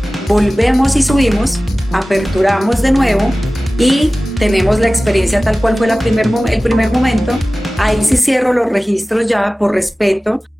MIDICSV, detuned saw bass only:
0, 0, Header, 1, 2, 480
1, 0, Start_track
1, 0, Tempo, 468750
1, 871, Time_signature, 4, 2, 24, 8
1, 8385, End_track
2, 0, Start_track
2, 0, Title_t, "Detuned saw bass"
2, 0, Program_c, 0, 39
2, 273, Note_on_c, 0, 36, 46
2, 366, Note_off_c, 0, 36, 0
2, 384, Note_on_c, 0, 36, 104
2, 485, Note_off_c, 0, 36, 0
2, 868, Note_on_c, 0, 31, 103
2, 1056, Note_off_c, 0, 31, 0
2, 1110, Note_on_c, 0, 31, 87
2, 1670, Note_off_c, 0, 31, 0
2, 1714, Note_on_c, 0, 36, 83
2, 1803, Note_off_c, 0, 36, 0
2, 2202, Note_on_c, 0, 31, 42
2, 2291, Note_off_c, 0, 31, 0
2, 2309, Note_on_c, 0, 31, 103
2, 2407, Note_off_c, 0, 31, 0
2, 2790, Note_on_c, 0, 31, 99
2, 2977, Note_off_c, 0, 31, 0
2, 3032, Note_on_c, 0, 31, 85
2, 3591, Note_off_c, 0, 31, 0
2, 3638, Note_on_c, 0, 36, 83
2, 3725, Note_off_c, 0, 36, 0
2, 4118, Note_on_c, 0, 31, 45
2, 4209, Note_off_c, 0, 31, 0
2, 4231, Note_on_c, 0, 31, 106
2, 4328, Note_off_c, 0, 31, 0
2, 4710, Note_on_c, 0, 36, 101
2, 4897, Note_off_c, 0, 36, 0
2, 4948, Note_on_c, 0, 36, 83
2, 5509, Note_off_c, 0, 36, 0
2, 5555, Note_on_c, 0, 41, 84
2, 5643, Note_off_c, 0, 41, 0
2, 6034, Note_on_c, 0, 36, 44
2, 6127, Note_off_c, 0, 36, 0
2, 6142, Note_on_c, 0, 36, 107
2, 6244, Note_off_c, 0, 36, 0
2, 6628, Note_on_c, 0, 36, 97
2, 6816, Note_off_c, 0, 36, 0
2, 6869, Note_on_c, 0, 36, 82
2, 7429, Note_off_c, 0, 36, 0
2, 7478, Note_on_c, 0, 41, 83
2, 7564, Note_off_c, 0, 41, 0
2, 7960, Note_on_c, 0, 36, 45
2, 8050, Note_off_c, 0, 36, 0
2, 8069, Note_on_c, 0, 36, 103
2, 8168, Note_off_c, 0, 36, 0
2, 8385, End_track
0, 0, End_of_file